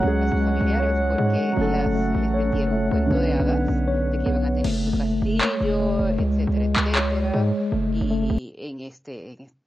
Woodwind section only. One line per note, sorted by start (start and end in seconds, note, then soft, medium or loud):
0.00 3.07 C#4 medium
0.00 3.07 F#4 medium
0.00 1.40 G#4 medium
0.00 4.60 F#5 medium
1.57 3.09 A4 medium
3.11 4.63 D3 medium
3.11 4.63 B4 medium
3.11 4.63 C#5 medium